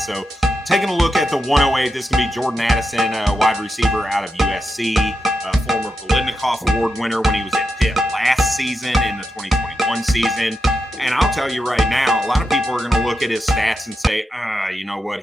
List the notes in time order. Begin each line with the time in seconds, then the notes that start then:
0.15 closed hi-hat
0.30 closed hi-hat
0.43 kick, cross-stick, closed hi-hat, low agogo
0.71 cross-stick, closed hi-hat, low agogo
0.87 closed hi-hat
1.00 kick, closed hi-hat
1.15 cross-stick, low agogo
1.28 closed hi-hat
1.44 closed hi-hat
1.57 kick, cross-stick, closed hi-hat, low agogo
1.86 closed hi-hat
2.01 closed hi-hat
2.13 kick, cross-stick, closed hi-hat, low agogo
2.42 closed hi-hat
2.57 closed hi-hat
2.69 kick, cross-stick, closed hi-hat, low agogo
2.98 cross-stick, closed hi-hat, low agogo
3.14 closed hi-hat
3.27 kick, closed hi-hat
3.41 cross-stick, low agogo
3.54 closed hi-hat
3.69 closed hi-hat
3.82 kick, cross-stick, closed hi-hat, low agogo
4.12 closed hi-hat
4.27 closed hi-hat
4.40 kick, cross-stick, closed hi-hat, low agogo
4.68 closed hi-hat
4.84 closed hi-hat
4.96 kick, cross-stick, closed hi-hat, low agogo
5.25 cross-stick, closed hi-hat, low agogo
5.40 closed hi-hat
5.53 kick, closed hi-hat
5.69 cross-stick, low agogo
5.83 closed hi-hat
5.98 closed hi-hat
6.09 kick, cross-stick, closed hi-hat, low agogo
6.39 closed hi-hat
6.54 closed hi-hat
6.67 kick, cross-stick, closed hi-hat, low agogo
6.96 closed hi-hat
7.12 closed hi-hat
7.25 kick, cross-stick, closed hi-hat, low agogo
7.53 cross-stick, closed hi-hat, low agogo
7.69 closed hi-hat
7.81 kick, closed hi-hat
7.96 cross-stick, low agogo
8.09 closed hi-hat
8.25 closed hi-hat
8.39 kick, cross-stick, closed hi-hat, low agogo
8.67 closed hi-hat
8.83 closed hi-hat
8.95 kick, cross-stick, closed hi-hat, low agogo
9.23 closed hi-hat
9.39 closed hi-hat
9.51 kick, cross-stick, closed hi-hat, low agogo
9.80 cross-stick, closed hi-hat, low agogo
9.95 closed hi-hat
10.08 kick, closed hi-hat
10.23 cross-stick, low agogo
10.36 closed hi-hat
10.51 closed hi-hat
10.64 kick, cross-stick, closed hi-hat, low agogo
10.92 closed hi-hat
11.07 closed hi-hat
11.21 kick, cross-stick, closed hi-hat, low agogo
11.49 closed hi-hat
11.66 closed hi-hat
11.79 kick, cross-stick, closed hi-hat, low agogo
12.07 cross-stick, closed hi-hat, low agogo
12.22 closed hi-hat
12.35 kick, closed hi-hat
12.51 cross-stick, low agogo
12.63 closed hi-hat
12.79 closed hi-hat
12.92 kick, cross-stick, closed hi-hat, low agogo
13.20 closed hi-hat
13.35 closed hi-hat
13.48 kick, cross-stick, closed hi-hat, low agogo
13.76 closed hi-hat
13.92 closed hi-hat